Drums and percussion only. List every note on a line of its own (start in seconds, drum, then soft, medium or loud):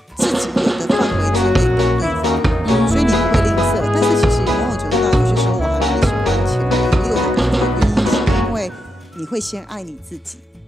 0.22 snare medium
0.33 snare medium
0.56 snare medium
0.66 snare medium
0.89 snare loud
1.01 snare medium
1.34 closed hi-hat medium
1.55 kick loud
1.55 cross-stick medium
1.79 closed hi-hat medium
2.24 closed hi-hat medium
2.44 kick loud
2.44 cross-stick loud
2.68 closed hi-hat medium
3.12 closed hi-hat medium
3.34 kick loud
3.34 cross-stick loud
3.57 closed hi-hat medium
4.02 closed hi-hat medium
4.23 kick loud
4.23 cross-stick loud
4.46 closed hi-hat medium
4.91 closed hi-hat medium
5.13 kick loud
5.13 cross-stick loud
5.13 clap medium
5.36 closed hi-hat medium
5.81 closed hi-hat medium
6.02 kick loud
6.02 cross-stick loud
6.02 clap loud
6.26 closed hi-hat medium
6.71 closed hi-hat medium
6.92 kick loud
6.92 cross-stick loud
6.92 clap loud
7.16 closed hi-hat medium
7.37 snare medium
7.52 snare soft
7.82 kick loud
7.82 clap loud
7.97 snare loud
8.12 snare medium
8.27 kick loud
8.27 clap medium
8.27 crash medium